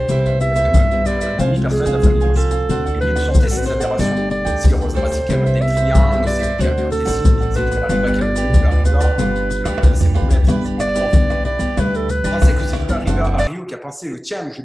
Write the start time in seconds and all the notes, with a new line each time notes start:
Already playing: C5
0.09 C2 C3 B3 E4 G4 B4 C5 E5, pandeiro, shaker, surdo
0.26 B4 C5 E5, pandeiro, shaker, surdo
0.40 B3 E4 G4 E5, muted cavaquinho stroke, pandeiro, shaker
0.56 B4 C5 E5, pandeiro, shaker
0.74 G2, pandeiro, shaker, surdo
0.91 B3 E4 G4 B4 C5 E5, pandeiro, shaker
1.05 B3 E4 G4 B4 C5 D5 E5, pandeiro, shaker
1.21 B4 C5 E5, pandeiro, shaker, surdo
1.39 C2 F3 G#3 C4 F4 C5 F5 G#5, pandeiro, shaker, surdo
1.56 G#3 C4 F4, pandeiro, shaker
1.70 G#4, muted cavaquinho stroke, pandeiro
1.86 C2 C5 F5 G#5, pandeiro, shaker, surdo
2.03 C2 F3 G#3 C4 F4, pandeiro, shaker, surdo
2.21 C5 F5 G#5, pandeiro, shaker
2.35 C4 F4 G4 A4 C5 F5 G#5, pandeiro, surdo
2.51 C5 F5 G#5, pandeiro, shaker, surdo
2.69 D2 D3 A3 C4 D4 F#4 C5 D5 F#5, pandeiro, shaker, surdo
2.86 C5 D5 F#5, pandeiro, shaker, surdo
3.00 A3 C4 F#4 B4, muted cavaquinho stroke, pandeiro
3.15 C5 D5 F#5, pandeiro, shaker
3.30 A1 C5
3.35 A2, pandeiro, shaker, surdo
3.40 B4
3.48 A3 A4 F#5, pandeiro, shaker
3.52 C4 F#4 C5 D5
3.57 B4
3.65 D4 C5 D5 F#5, pandeiro
3.80 C5 D5 F#5, pandeiro, shaker, surdo
3.98 G1 G3 A3 D4 G4 A4 D5 G5, pandeiro, shaker, surdo
4.16 A3 D4 G4, pandeiro, shaker
4.30 D5, muted cavaquinho stroke, pandeiro
4.45 D2 A4 D5 G5, pandeiro, shaker, surdo
4.64 D2 D3 A3 D4 G4, pandeiro, shaker, surdo
4.81 A4 D5 G5, pandeiro, shaker
4.94 A3 D4 G4 A4 C5 D5 G5, pandeiro, surdo
5.11 A4 D5 G5, pandeiro, shaker, surdo
5.28 C2 C3 B3 E4 G4 B4 C5 E5, pandeiro, shaker, surdo
5.46 B4 C5 E5, pandeiro, shaker, surdo
5.61 B3 E4 G4 E5, muted cavaquinho stroke, pandeiro
5.75 B4 C5 E5, pandeiro, shaker
5.94 G2, pandeiro, shaker, surdo
6.11 B3 E4 G4 B4 C5 E5, pandeiro, shaker
6.24 B3 E4 G4 B4 C5 D5 E5, pandeiro, shaker
6.40 B4 C5 E5, pandeiro, shaker, surdo
6.58 D2 D3 A3 C4 D4 F#4 C5 D5 F#5, pandeiro, shaker, surdo
6.77 A3 C4 F#4, pandeiro, shaker
6.90 A4, muted cavaquinho stroke, pandeiro, shaker
7.05 A1 C5 D5 F#5, pandeiro, shaker, surdo
7.24 A1 A2 A3 C4 F#4, pandeiro, shaker, surdo
7.41 C5 D5 F#5, pandeiro, shaker
7.55 A3 C4 D4 F#4 B4 C5 D5 F#5, pandeiro
7.71 C5 D5 F#5, pandeiro, shaker, surdo
7.89 G1 G3 D4 F4 G4 B4 D5, pandeiro, shaker, surdo
8.07 G4 B4 D5, pandeiro, shaker, surdo
8.21 D4 F4 B4 D5, muted cavaquinho stroke, pandeiro
8.36 G4 B4 D5, pandeiro, shaker
8.54 D2 D3, pandeiro, shaker, surdo
8.71 D4 F4 G4 B4 D5, pandeiro, shaker
8.85 D4 F4 G4 B4 D5, pandeiro, shaker
9.00 G4 B4 D5, pandeiro, shaker, surdo
9.18 G1 G3 D4 F4 G4 B4 D5, pandeiro, shaker, surdo
9.36 pandeiro, shaker
9.50 muted cavaquinho stroke, pandeiro, shaker
9.65 D2 G4 B4 D5, pandeiro, tamborim, shaker, surdo
9.78 tamborim
9.83 D2 D3 D4 F4 B4, pandeiro, shaker, surdo
10.00 G4 B4 D5, surdo, pandeiro, shaker
10.11 F4 G4, surdo
10.15 D4 F4 B4 D5, pandeiro
10.21 surdo
10.29 G4 B4 D5, pandeiro, shaker, surdo
10.43 surdo
10.47 G1 G3 D4 E4 G4 B4 D5, pandeiro, tamborim, shaker, surdo
10.65 G4 B4 D5, pandeiro, shaker, surdo
10.79 D5, muted cavaquinho stroke, pandeiro, tamborim, shaker
10.94 D4 E4 G4 B4 D5, pandeiro, shaker
11.13 G1 D3, pandeiro, shaker, surdo
11.29 D4 E4 G4 B4 D5, pandeiro, tamborim, shaker
11.44 E4 G4 B4 D5, pandeiro
11.59 G1 G4 B4 D5, pandeiro, shaker, surdo
11.77 D2 G3 D4 E4 G4 B4 D5, pandeiro, tamborim, shaker, surdo
11.95 A4, pandeiro, shaker
12.09 B4, muted cavaquinho stroke, pandeiro, shaker
12.24 G2 D4 E4 G4 B4 D5, pandeiro, shaker, surdo
12.42 D2 D3, pandeiro, tamborim, shaker, surdo
12.59 D4 E4 G4 B4 D5, pandeiro, shaker
12.73 E4 G4 B4 D5, pandeiro, tamborim
12.89 G1 G4 B4 D5, pandeiro, shaker, surdo
13.07 F#1 F#3 C4 D4 A4 C5 F#5, pandeiro, tamborim, shaker, surdo
13.24 A4 C5 F#5, pandeiro, shaker, surdo
13.38 D5, muted cavaquinho stroke, pandeiro, tamborim, shaker